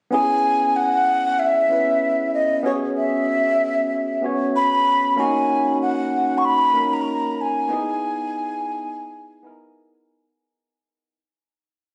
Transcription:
0.11 1.66 B3 medium
0.11 1.66 C#4 medium
0.11 1.67 E4 medium
0.11 1.68 G#4 loud
0.11 0.78 G#5 loud
0.76 1.41 F#5 loud
1.39 2.33 E5 loud
1.69 2.61 B3 medium
1.69 2.61 C#4 medium
1.69 2.62 E4 medium
1.69 2.63 B4 medium
2.34 2.63 D#5 medium
2.63 4.18 B3 medium
2.63 4.19 C#4 medium
2.63 4.20 F#4 medium
2.63 4.20 G#4 loud
2.63 2.72 C#5 medium
2.97 4.24 E5 loud
4.22 5.14 B3 medium
4.22 5.14 C#4 medium
4.22 5.15 F#4 medium
4.22 5.15 C#5 medium
4.56 5.15 B5 loud
5.16 6.71 A#3 medium
5.16 6.72 C#4 medium
5.16 6.72 D#4 medium
5.16 6.73 F#4 loud
5.16 5.77 G#5 loud
5.82 6.39 F#5 medium
6.38 6.47 C#6 medium
6.45 6.95 B5 loud
6.74 7.66 A#3 medium
6.74 7.66 C#4 medium
6.74 7.67 D#4 medium
6.74 7.67 A#4 medium
6.93 7.43 A#5 loud
7.41 9.61 G#5 medium
7.69 9.24 B3 medium
7.69 9.24 D#4 medium
7.69 9.25 E4 medium
7.69 9.26 G#4 loud
9.43 10.19 B3 medium
9.43 10.19 D#4 medium
9.43 10.20 E4 medium
9.43 10.20 A#4 medium

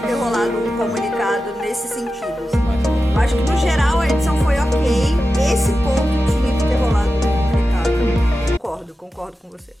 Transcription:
0.00 1.24 F3 medium
0.00 1.24 G3 medium
0.00 0.03 A#3 medium
0.00 1.24 A#3 medium
0.00 0.21 A#3 medium
0.00 1.24 D#4 medium
0.00 0.34 F4 medium
0.00 0.97 G4 loud
0.00 1.24 G4 medium
0.00 2.55 A#4 loud
0.00 0.10 D#5 loud
0.34 0.64 F4 medium
0.34 0.39 A#4 loud
0.34 closed hi-hat medium
0.50 0.60 A#4 loud
0.66 0.95 A#3 medium
0.81 0.88 D#5 loud
0.97 1.27 G4 medium
0.97 closed hi-hat medium
1.12 1.17 A#4 loud
1.28 1.38 A#4 medium
1.60 1.67 G5 medium
1.91 1.98 A#4 medium
2.07 2.11 G5 medium
2.22 2.32 D#5 loud
2.38 2.44 A#4 medium
2.53 7.50 C2 medium
2.53 7.49 D#3 medium
2.53 7.49 G3 medium
2.53 2.83 A#3 medium
2.53 8.58 A#3 medium
2.53 5.01 C4 medium
2.53 7.49 G4 medium
2.53 2.64 A#4 loud
2.53 kick loud
2.53 mid tom medium
2.84 3.14 D#4 medium
2.84 2.91 C5 loud
2.84 closed hi-hat medium
3.16 3.34 A#3 medium
3.16 3.20 A#4 loud
3.16 kick loud
3.31 3.42 A#4 loud
3.31 mid tom medium
3.47 3.65 G4 medium
3.47 closed hi-hat medium
3.63 3.70 C5 loud
3.78 3.96 A#3 medium
3.78 kick loud
3.94 3.98 A#4 medium
4.09 4.39 D#4 loud
4.09 4.20 A#4 loud
4.09 closed hi-hat medium
4.09 mid tom medium
4.40 4.71 A#3 medium
4.40 4.47 C5 loud
4.40 kick loud
4.72 5.02 D#4 medium
4.72 4.76 A#4 medium
4.72 closed hi-hat medium
4.88 4.98 A#4 loud
4.88 mid tom medium
5.03 5.21 A#3 medium
5.03 7.51 D5 medium
5.03 kick loud
5.19 5.26 C5 medium
5.35 5.53 G4 medium
5.35 closed hi-hat medium
5.50 5.54 A#4 loud
5.65 5.84 A#3 medium
5.65 5.76 A#4 loud
5.65 kick loud
5.65 mid tom medium
5.97 6.27 D#4 loud
5.97 6.04 C5 medium
5.97 closed hi-hat medium
6.28 6.58 A#3 medium
6.28 6.32 A#4 loud
6.28 kick loud
6.44 6.54 A#4 loud
6.44 mid tom medium
6.60 6.89 D#4 medium
6.60 closed hi-hat medium
6.75 6.82 C5 loud
6.91 7.09 A#3 medium
6.91 kick loud
7.06 7.11 A#4 medium
7.22 7.40 G4 medium
7.22 7.32 A#4 loud
7.22 closed hi-hat medium
7.22 mid tom medium
7.53 8.58 A#1 medium
7.53 8.58 D3 medium
7.53 8.58 F3 medium
7.53 8.58 G#3 medium
7.53 7.71 A#3 medium
7.53 8.58 F4 medium
7.53 7.60 D5 medium
7.53 kick loud
7.85 8.14 F4 loud
7.85 7.89 A#4 loud
7.85 closed hi-hat medium
8.00 8.11 A#4 loud
8.00 mid tom medium
8.16 8.46 A#3 medium
8.16 kick loud
8.32 8.38 D5 loud
8.47 8.58 F4 medium
8.47 closed hi-hat medium

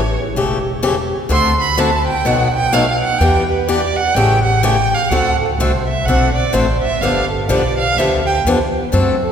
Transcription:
0.00 0.16 A1 medium
0.00 0.17 C#5 medium
0.35 1.11 E1 medium
0.35 0.57 C#3 medium
0.35 0.57 E3 medium
0.35 0.57 A3 medium
0.35 0.57 C#4 medium
0.35 0.57 G4 medium
0.83 0.94 C#3 medium
0.83 0.94 E3 medium
0.83 0.94 A3 medium
0.83 0.94 C#4 medium
0.83 0.94 G4 medium
1.29 2.06 D2 medium
1.29 1.51 D3 medium
1.29 1.52 A3 medium
1.29 1.51 C4 medium
1.29 1.51 F#4 medium
1.29 1.52 A4 medium
1.29 1.59 C6 loud
1.61 1.81 B5 medium
1.77 1.89 D3 medium
1.77 1.89 A3 medium
1.77 1.89 C4 medium
1.77 1.89 F#4 medium
1.77 1.89 A4 medium
1.77 2.07 A5 medium
2.07 2.27 G5 medium
2.25 3.01 B1 medium
2.25 2.46 B2 medium
2.25 2.47 F#3 medium
2.25 2.47 A3 medium
2.25 2.47 D#4 medium
2.25 2.47 F#4 medium
2.25 2.54 F#5 medium
2.54 2.75 G5 loud
2.73 2.84 B2 medium
2.73 2.84 F#3 medium
2.73 2.85 A3 medium
2.73 2.84 D#4 medium
2.73 2.85 F#4 medium
2.73 3.01 F5 medium
3.02 3.20 F#5 loud
3.18 3.96 E2 medium
3.18 3.42 E3 medium
3.18 3.42 B3 medium
3.18 3.42 D4 medium
3.18 3.43 G4 medium
3.18 3.49 G5 medium
3.50 3.69 B4 medium
3.68 3.80 E3 medium
3.68 3.80 B3 medium
3.68 3.80 D4 medium
3.68 3.80 G4 medium
3.68 3.98 D5 medium
3.96 4.16 F#5 loud
4.14 4.92 A1 medium
4.14 4.37 C#3 medium
4.14 4.38 E3 medium
4.14 4.37 A3 medium
4.14 4.38 C#4 medium
4.14 4.38 G4 medium
4.14 4.43 G5 loud
4.44 4.64 F#5 medium
4.63 4.75 C#3 medium
4.63 4.75 E3 medium
4.63 4.75 A3 medium
4.63 4.75 C#4 medium
4.63 4.75 G4 medium
4.63 4.96 G5 medium
4.94 5.11 F5 medium
5.09 5.57 D2 medium
5.09 5.33 D3 medium
5.09 5.33 A3 medium
5.09 5.33 C4 medium
5.09 5.33 F#4 medium
5.09 5.33 A4 medium
5.09 5.40 F#5 loud
5.41 5.60 A4 soft
5.58 6.05 C2 medium
5.58 5.71 D3 medium
5.58 5.71 A3 medium
5.58 5.71 C4 medium
5.58 5.71 F#4 medium
5.58 5.71 A4 medium
5.58 5.87 C5 medium
5.88 6.07 E5 medium
6.05 6.53 B1 medium
6.05 6.29 D3 medium
6.05 6.29 A3 medium
6.05 6.29 C4 medium
6.05 6.34 F#5 medium
6.09 6.29 F#4 medium
6.09 6.29 A4 medium
6.35 6.54 D5 medium
6.52 6.82 A1 medium
6.52 6.65 D3 medium
6.52 6.65 A3 medium
6.52 6.65 C4 medium
6.52 6.66 F#4 medium
6.52 6.66 A4 medium
6.52 6.81 C5 medium
6.82 7.02 E5 medium
6.82 muted upright bass stroke soft
7.00 7.48 G1 medium
7.00 7.24 D3 medium
7.00 7.24 F3 medium
7.00 7.24 B3 medium
7.00 7.24 D4 medium
7.00 7.24 G4 medium
7.00 7.30 F5 medium
7.30 7.50 A4 soft
7.49 7.96 B1 medium
7.49 7.61 D3 medium
7.49 7.61 F3 medium
7.49 7.61 B3 medium
7.49 7.61 D4 medium
7.49 7.61 G4 medium
7.49 7.78 D5 medium
7.78 7.99 F5 loud
7.97 8.44 D2 medium
7.97 8.19 D3 medium
7.97 8.20 F3 medium
7.97 8.20 B3 medium
7.97 8.20 D4 medium
7.97 8.20 G4 medium
7.97 8.26 E5 medium
8.26 8.37 G5 medium
8.45 8.91 E2 medium
8.45 8.57 D3 medium
8.45 8.58 F3 medium
8.45 8.58 B3 medium
8.45 8.58 D4 medium
8.45 8.58 G4 medium
8.92 9.32 F#2 medium
8.92 9.14 D3 medium
8.92 9.14 A3 medium
8.92 9.15 C4 medium
8.92 9.15 F#4 medium
8.92 9.15 A4 medium
9.22 9.32 A4 medium

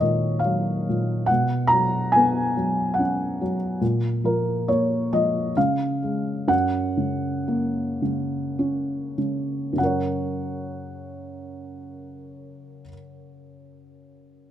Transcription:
0.00 1.26 D#2 medium
0.00 0.02 A#2 soft
0.00 0.88 A#2 soft
0.00 1.26 D#3 soft
0.00 1.31 A#4 medium
0.00 1.31 C#5 medium
0.00 0.39 D#5 medium
0.39 1.23 F5 medium
0.45 1.27 F#3 soft
0.89 1.29 A#2 soft
1.26 1.71 F#5 medium
1.31 3.78 B2 medium
1.67 2.13 A#5 medium
1.73 2.55 F#3 soft
2.12 2.99 G#5 medium
2.16 3.78 B3 medium
2.57 3.40 F#3 soft
2.94 3.54 F#5 medium
2.99 3.79 C#4 soft
3.41 3.81 F#3 soft
3.81 5.52 A#2 medium
4.24 5.11 F3 soft
4.24 4.69 A#4 medium
4.68 5.54 A#3 soft
4.68 5.09 C#5 medium
5.13 5.56 F3 soft
5.13 5.58 D#5 medium
5.57 6.47 C#3 medium
5.57 6.52 F5 medium
6.03 6.48 G#3 soft
6.48 9.71 F#2 medium
6.48 9.13 F#5 medium
6.97 8.01 C#3 medium
7.48 9.74 A#3 medium
8.02 9.16 C#3 soft
8.59 9.75 C#4 medium
9.18 9.74 C#3 soft
9.73 12.79 F#2 soft
9.73 12.82 C#3 soft
9.78 12.84 F#3 soft
9.78 12.87 C#4 soft
9.78 12.85 F#5 medium
9.83 12.89 A#4 soft
9.83 12.92 C#5 soft

